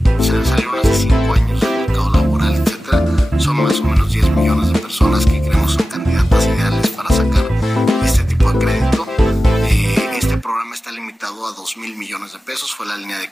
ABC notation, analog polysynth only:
X:1
M:4/4
L:1/16
Q:1/4=115
K:Am
V:1 name="Analog polysynth"
z2 [CEA] [CEG] z [EGc] [CEA] z [CEA]2 z2 [CEG]2 z2 | z16 | z16 | [CEA]2 z [CEG] z2 [CEA] z [EGc] z [CEA]2 [CEG]2 z2 |
z2 [CEA] [CEG] z [EGc] [CEA] z [CEA]2 z2 [CEG]2 z2 |]